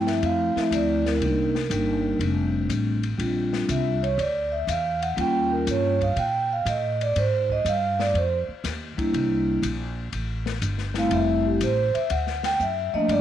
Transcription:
Already playing: G2 F3 A3 C4 E4
0.07 E5, snare, ride
0.22 F2 F5, ride
0.55 F3 A3 C4 E4 E5, muted upright bass stroke, snare
0.71 D2 D5, hi-hat pedal, ride
1.06 A#4, snare, ride
1.20 C2 G3 A#3 D4 D#4, ride
1.55 snare
1.70 G1 G3 A#3 D4 D#4, hi-hat pedal, ride
2.19 F1 G3 A3 C4 D4, ride
2.69 A1, hi-hat pedal, ride
3.03 ride
3.18 A#1 G3 C4 D4 F4, ride
3.53 snare
3.68 C2 E5, hi-hat pedal, ride
4.03 C#5, ride
4.18 D2 D5, ride
4.52 E5
4.67 E2 F5, hi-hat pedal, ride
5.02 F#5, ride
5.16 D#2 G3 A#3 C#4 F4, ride
5.20 G5
5.52 A#4
5.67 G2 C#5, hi-hat pedal, ride
6.01 F5, kick, ride
6.16 A#2 G5, ride
6.53 F5
6.65 A2 D#5, hi-hat pedal, ride
7.01 D5, ride
7.16 G#2 C5, ride
7.50 D#5, kick
7.65 G2 F5, hi-hat pedal, ride
8.00 D5, snare
8.14 F2 C5, ride
8.48 muted upright bass stroke
8.64 D#2, snare, hi-hat pedal, ride
8.97 G3 A#3 D4 E4, muted upright bass stroke, kick, ride
9.13 C2, ride
9.62 A#1, hi-hat pedal, ride
10.13 A1, ride
10.46 snare
10.62 G1, hi-hat pedal, ride
10.78 snare
10.94 G3 A3 C4 E4, snare, ride
10.98 F5
11.11 F1 E5, ride
11.46 G4
11.61 A1 C5, hi-hat pedal, ride
11.94 E5, muted upright bass stroke, ride
12.10 D2 F#5, ride
12.27 snare
12.43 G5, snare, ride
12.60 F#2 E5, hi-hat pedal
12.93 F3 A3 A#3 D4 D#5, muted upright bass stroke
13.08 G2 D5, ride

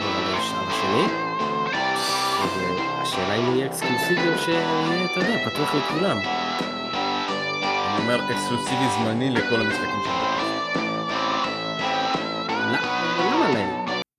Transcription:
Already playing: E5
0.00 A1 A2 E3 A3 A4, kick, open hi-hat
0.04 C4 E4
0.33 A1 A2 E3 C4 C5, kick, open hi-hat
0.38 E4 A4
0.70 A1 A2 E3 A3 E4 A4, kick, open hi-hat
0.74 C4
1.04 A1 A2 E3 C4 E4 A4, snare, open hi-hat
1.39 D2 A2 E3 C4 E4 A4, open hi-hat
1.67 C5
1.73 C2 C3 E3 G3 E4 G4 D5, kick, open hi-hat
2.07 C2 C3 E3 G3 E4 G4, open hi-hat
2.42 C2 C3 E3 G3 E4 G4 C5, snare, open hi-hat
2.77 C2 C3 E3 G3 E4 G4, kick, open hi-hat
3.10 C2 C3 E3 G3 E4 G4, kick, open hi-hat
3.45 C2 C3 E3 G3 E4 G4, kick, open hi-hat
3.81 C2 C3 E3 G3 E4 G4 A4, snare
4.01 snare
4.16 D2 C3 E3 G3 E4 G4 B4, snare
4.36 snare
4.50 E1 E2 B2 E3 G3 E4 G4, kick, open hi-hat
4.85 E2 B2 E3 G3 E4 G4 D5, open hi-hat
5.20 E1 E2 B2 E3 G3 E4 G4 E5, snare, open hi-hat
5.53 E1 E2 B2 E3 G3 E4 G4, kick, open hi-hat
5.89 E1 E2 B2 E3 G3 E4 G4 E5, kick, open hi-hat
6.23 E1 E2 B2 E3 G3 E4 G4, kick, open hi-hat
6.58 E1 E2 B2 E3 G3 E4 G4, snare, open hi-hat
6.93 G1 G2 D3 G3 B3 D4 G4, kick, open hi-hat
7.28 G1 G2 D3 G3 B3 D4 G4 D5, open hi-hat
7.62 G1 G2 D3 G3 B3 D4 G4, open hi-hat
7.66 G3
7.97 G1 G2 D3 G3 B3 D4 G4 B4, snare, open hi-hat
8.31 G1 G2 D3 G3 B3 D4 G4, kick, open hi-hat
8.65 G1 G2 D3 G3 B3 D4 G4, kick, open hi-hat
9.00 G1 G2 D3 G3 B3 D4 G4, kick, snare, open hi-hat
9.35 G1 G2 D3 G3 B3 D4 G4 B4, snare, open hi-hat
9.70 B1 G2 D3 G3 D4 C5, open hi-hat
10.04 A1 A2 E3 C4 E4 A4, kick, open hi-hat
10.39 A2 E3 C4 E4 A4 D5, open hi-hat
10.73 A1 A2 E3 C4 E4 A4, snare, open hi-hat
11.08 A1 A2 E3 C4 E4 A4, kick, open hi-hat
11.44 A1 A2 E3 C4 E4 A4 E5, kick, open hi-hat
11.78 A1 A2 E3 C4 E4 A4, kick, open hi-hat
12.14 A1 A2 E3 C4 E4 A4, snare, open hi-hat
12.47 A1 A2 E3 C4 E4 A4 B4, open hi-hat
12.82 B1 B2 F#3 B3 D4 F#4, kick, open hi-hat
13.18 B1 B2 F#3 B3 D4 F#4, open hi-hat
13.40 A4
13.51 B1 B2 F#3 B3 D4 F#4, snare, open hi-hat
13.87 B1 B2 F#3 B3 D4 F#4 D5, kick, open hi-hat

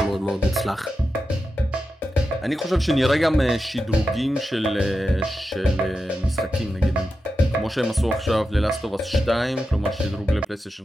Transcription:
0.00 bombo rim
0.13 bombo rim, djembe slap, djembe tone
0.28 cowbell, djembe slap, shekere
0.42 bombo low, cowbell, djembe bass, shekere
0.56 bombo rim, cowbell
0.85 bombo rim, cowbell, shekere
0.99 bombo rim, bombo low
1.15 bombo rim, cowbell, djembe slap, djembe tone
1.30 cowbell, djembe bass, shekere
1.44 bombo rim
1.58 bombo low, cowbell
1.73 bombo rim, shekere
1.90 bombo rim
2.02 cowbell, djembe slap, djembe tone
2.16 bombo low, cowbell, djembe bass, shekere
2.31 bombo rim, cowbell
2.61 bombo rim, cowbell, shekere
2.76 bombo rim, bombo low
2.90 bombo rim, cowbell, djembe slap, djembe tone
3.04 cowbell, djembe bass, shekere
3.20 bombo rim
3.34 bombo low, cowbell
3.49 bombo rim, shekere
3.65 bombo rim
3.78 cowbell, djembe slap, djembe tone
3.92 bombo low, cowbell, djembe bass, shekere
4.07 bombo rim, cowbell
4.36 bombo rim, cowbell, shekere
4.52 bombo rim
4.64 bombo rim, cowbell, djembe slap, djembe tone
4.80 cowbell, djembe bass, shekere
4.94 bombo rim
5.08 bombo low, cowbell
5.22 bombo rim, shekere
5.37 bombo rim
5.52 cowbell, djembe slap, djembe tone
5.65 bombo rim, bombo low, cowbell, djembe slap, djembe bass, shekere
5.79 bombo rim, cowbell, djembe slap
5.95 bombo rim, shekere
6.09 bombo rim, cowbell, shekere
6.24 bombo rim, bombo low, shekere
6.38 bombo rim, cowbell, djembe slap, djembe tone
6.53 cowbell, djembe slap, djembe bass, shekere
6.68 djembe bass
6.82 bombo low, cowbell, djembe bass, shekere
6.96 bombo rim, djembe bass, shekere
7.11 djembe slap
7.25 bombo rim, cowbell, djembe slap
7.39 bombo low, cowbell, djembe bass, shekere
7.54 bombo rim, cowbell
7.83 bombo rim, cowbell, shekere
7.97 bombo rim, bombo low
8.11 bombo rim, cowbell, djembe slap, djembe tone
8.27 cowbell, djembe bass, shekere
8.41 bombo rim
8.54 bombo low
8.69 bombo rim, shekere
8.84 bombo rim
8.99 cowbell, djembe slap, djembe tone
9.13 bombo low, cowbell, djembe bass, shekere
9.29 cowbell
9.57 bombo rim, cowbell, shekere
9.71 bombo rim, bombo low
9.85 bombo rim, cowbell, djembe slap, djembe tone
9.99 cowbell, djembe bass, shekere
10.14 bombo rim
10.28 bombo low, cowbell

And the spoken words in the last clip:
מאוד מאוד מוצלח. אני חושב שנראה גם אה, שדרוגים של, אה, של אה, משחקים, נגיד הם כמו שהם עשו עכשיו of Us 2, כלומר שדרוג לפלייסטיישן